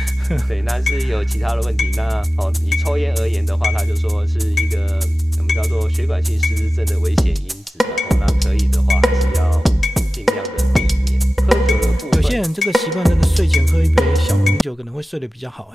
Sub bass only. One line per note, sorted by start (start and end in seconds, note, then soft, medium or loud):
0.00 2.21 C2 medium
2.23 7.15 D#2 medium
7.18 7.32 C2 medium
8.11 9.30 C2 medium
9.34 9.59 D#2 medium
9.66 9.79 C2 medium
10.58 11.31 C2 medium
11.38 11.77 C2 medium
11.82 11.95 A#1 loud
12.13 12.26 D#2 medium
13.06 14.25 D#2 medium
14.29 14.54 G2 medium